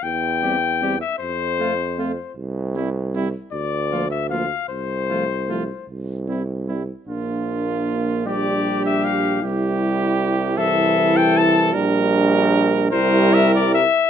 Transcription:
<<
  \new Staff \with { instrumentName = "Cornet" } { \time 6/8 \key c \mixolydian \tempo 4. = 51 g''4~ g''16 e''16 c''4. | r4. d''8. e''16 f''8 | c''4. r4. | r4. d''8. e''16 f''8 |
r4. e''8. g''16 a''8 | r4. c''8 e''16 d''16 e''8 | }
  \new Staff \with { instrumentName = "Trumpet" } { \time 6/8 \key c \mixolydian r8 g'8 g'8 r8 f'8 f'8 | r8 e'8 e'8 r8 f'8 f'8 | r8 f'8 f'8 r8 e'8 e'8 | f'4. g'4. |
g'4. a'4. | bes'4. bes'4 r8 | }
  \new Staff \with { instrumentName = "French horn" } { \time 6/8 \key c \mixolydian r8 c'8 c'8 r8 c'8 c'8 | r8 c'8 c'8 r8 bes8 bes8 | r8 a8 a8 r8 c'8 c'8 | d'4. d'4. |
e'4. e'4. | d'4. e'4 r8 | }
  \new Staff \with { instrumentName = "Euphonium" } { \clef bass \time 6/8 \key c \mixolydian r8 g8 g8 r8 a8 a8 | r8 g8 g8 r8 f8 f8 | r8 f8 f8 r8 g8 g8 | bes4. g4. |
g4. e4. | g4. g4 r8 | }
  \new Staff \with { instrumentName = "Bass trombone" } { \clef bass \time 6/8 \key c \mixolydian e,4. f,4. | c,4. d,4. | c,4. c,4. | bes,,2. |
c,2. | bes,,4. c,4 r8 | }
>>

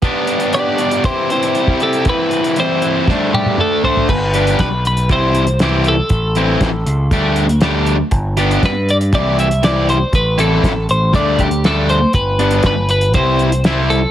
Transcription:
<<
  \new Staff \with { instrumentName = "Clean electric guitar" } { \time 4/4 \key g \major \tempo 4 = 119 r4 d''4 c''8 c''4 a'8 | b'4 c''4. g'8 a'8 c''8 | b'4 b'8 b'8 c''4. a'8~ | a'2~ a'8 r4. |
r4 b'8 d''8 d''8 e''8 d''8 c''8 | b'8 a'4 c''8 d''8 g'8 a'8 c''8 | b'4 b'8 b'8 c''4. a'8 | }
  \new Staff \with { instrumentName = "Distorted electric guitar" } { \time 4/4 \key g \major <b d' g'>4 <b d' g'>8 <d' g'>8 <e c' e' g'>8 <c' e' g'>4 <c' e' g'>8 | <e c' e'>4 <e c' e'>8 <c' e'>8 <g a d'>8 <a d'>4 <a d'>8 | r8 <g b d' g'>8 r4 <e c' e' g'>8 r8 <e c' e' g'>8 r8 | r8 <e c' e'>8 r4 <g a d' g'>8 r8 <g a d' g'>8 r8 |
r8 <b d' g'>8 r4 <e c' e' g'>8 r8 <e c' e' g'>8 r8 | r8 <e c' e'>8 r4 <g a d'>8 r8 <g a d'>8 r8 | r8 <g b d'>8 r4 <g c' e'>8 r8 <g c' e'>8 r8 | }
  \new Staff \with { instrumentName = "Picked electric bass" } { \clef bass \time 4/4 \key g \major r1 | r1 | g,,4 b,,4 c,2 | a,,4 a,,8 cis,8 d,2 |
g,,4 g,4 c,2 | a,,4 a,,8 a,,8 d,2 | g,,4 g,,4 c,2 | }
  \new DrumStaff \with { instrumentName = "Drums" } \drummode { \time 4/4 <hh bd>8 hh16 hh16 hh8 hh16 hh16 <hh bd>8 hh16 hh16 hh16 bd16 hh16 hh16 | <hh bd>8 hh16 hh16 hh8 hh8 <bd sn>8 tommh16 tommh16 toml8 tomfh16 tomfh16 | <cymc bd>8 hh16 hh16 <hh bd sn>8 hh16 hh16 <hh bd>8 hh16 hh16 <hh sn>8 hh8 | <hh bd>8 hh8 <hh bd sn>8 hh8 <hh bd>8 hh16 hh16 <hh sn>8 hh8 |
<hh bd>8 hh16 hh16 <hh bd sn>8 hh16 hh16 <hh bd>8 hh16 hh16 <hh sn>8 <hh sn>8 | <hh bd>8 hh8 <hh bd sn>8 hh8 <hh bd>8 <hh bd>16 hh16 <hh sn>8 hh8 | <hh bd>8 hh16 hh16 <hh bd sn>8 hh16 hh16 <hh bd>8 hh16 hh16 <hh sn>8 hh8 | }
>>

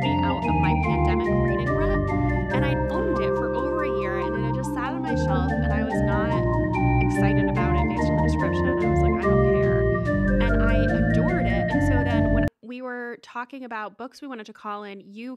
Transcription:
<<
  \new Staff \with { instrumentName = "Pipe organ" } { \time 3/4 \key c \minor \tempo 4 = 72 << { bes''8 aes''16 g''16 f''8 ees''16 d''16 ees''8 f''16 d''16 | c''2~ c''8 r8 | c''8 d''8 ees''4 g''8 d''8 | f''8 ees''8 d''8 f''8 ees''4 |
d''16 c''16 bes'16 c''16 d''16 ees''16 f''16 ees''16 d''4 | } \\ { d'8 ees'8 f'4 g'8 d'8 | ees'8 f'16 g'16 ees'16 f'16 g'16 f'16 ees'8 d'16 c'16 | d'16 c'16 bes16 c'16 d'16 ees'16 f'16 ees'16 d'4 | f'16 ees'16 d'16 ees'16 f'4 g'4 |
g8 a8 bes4 d'8 a8 | } >> }
  \new Staff \with { instrumentName = "Pipe organ" } { \clef bass \time 3/4 \key c \minor <f, f>8 <ees, ees>8 <d, d>8 <c, c>8 <g,, g,>8 <b,, b,>8 | <c, c>2~ <c, c>8 r8 | <ees, ees>8 <d, d>8 <c, c>8 <bes,, bes,>8 <b,, b,>8 <c, c>8 | <d, d>8 <ees, ees>8 <f, f>8 <d, d>8 <c, c>8 <bes,, bes,>8 |
<g,, g,>4 <a,, a,>8 <bes,, bes,>8 <fis,, fis,>8 <g,, g,>8 | }
>>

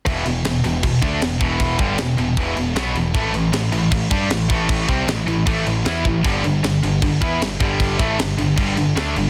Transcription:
<<
  \new Staff \with { instrumentName = "Distorted electric guitar" } { \clef bass \time 4/4 \key e \minor \tempo 4 = 155 <e, b, e>8 <e, b,>8 <e, b,>8 <e, b,>8 <e, b,>8 <d a d'>8 <e, b,>8 <e, b, e>8~ | <e, b, e>8 <g, d g>8 <e, b,>8 <e, b,>8 <e, b, e>8 <e, b,>8 <b, fis b>8 <e, b,>8 | <a, e a>8 <a, e>8 <a, e>8 <a, e>8 <a, e>8 <g d' g'>8 <a, e>8 <a, e a>8~ | <a, e a>8 <c g c'>8 <a, e>8 <a, e>8 <a, e a>8 <a, e>8 <e b e'>8 <a, e>8 |
<g, d g>8 <g, d>8 <g, d>8 <g, d>8 <g, d>8 <e b e'>8 <g, d>8 <g, d g>8~ | <g, d g>8 <a, e a>8 <g, d>8 <g, d>8 <g, d g>8 <g, d>8 <d a d'>8 <g, d>8 | }
  \new Staff \with { instrumentName = "Distorted electric guitar" } { \clef bass \time 4/4 \key e \minor <e, b, e>8 <e, b,>8 <e, b,>8 <e, b,>8 <e, b,>8 <d a d'>8 <e, b,>8 <e, b, e>8~ | <e, b, e>8 <g, d g>8 <e, b,>8 <e, b,>8 <e, b, e>8 <e, b,>8 <b, fis b>8 <e, b,>8 | <a, e a>8 <a, e>8 <a, e>8 <a, e>8 <a, e>8 <g d' g'>8 <a, e>8 <a, e a>8~ | <a, e a>8 <c g c'>8 <a, e>8 <a, e>8 <a, e a>8 <a, e>8 <e b e'>8 <a, e>8 |
<g, d g>8 <g, d>8 <g, d>8 <g, d>8 <g, d>8 <e b e'>8 <g, d>8 <g, d g>8~ | <g, d g>8 <a, e a>8 <g, d>8 <g, d>8 <g, d g>8 <g, d>8 <d a d'>8 <g, d>8 | }
  \new Staff \with { instrumentName = "Picked electric bass" } { \clef bass \time 4/4 \key e \minor e,,8 e,,8 r8 e,,8 e,,8 d,8 e,,8 e,,8~ | e,,8 g,,8 e,,8 e,,8 r8 e,,8 b,,8 e,,8 | a,,8 a,,8 a,,8 a,,8 a,,8 g,8 a,,8 a,,8~ | a,,8 c,8 a,,8 a,,8 a,,8 a,,8 e,8 a,,8 |
g,,8 g,,8 g,,8 g,,8 g,,8 e,8 g,,8 g,,8~ | g,,8 a,,8 g,,8 g,,8 g,,8 g,,8 d,8 g,,8 | }
  \new DrumStaff \with { instrumentName = "Drums" } \drummode { \time 4/4 <cymc bd>8 cymc8 <cymc sn>8 cymc8 <cymc bd>8 <cymc bd>8 <cymc sn>8 <cymc bd>8 | <cymc bd>8 <cymc bd>8 <cymc sn>8 cymc8 <cymc bd>8 cymc8 <cymc sn>8 cymc8 | <cymc bd>8 cymc8 <cymc sn>8 cymc8 <cymc bd>8 <cymc bd>8 <cymc sn>8 <cymc bd>8 | <cymc bd>8 <cymc bd>8 <cymc sn>8 cymc8 <cymc bd>8 cymc8 <cymc sn>8 bd8 |
<cymc bd>8 cymc8 <cymc sn>8 cymc8 <cymc bd>8 <cymc bd>8 <cymc sn>8 <cymc bd>8 | <cymc bd>8 <cymc bd>8 <cymc sn>8 cymc8 <cymc bd>8 cymc8 <cymc sn>8 cymc8 | }
>>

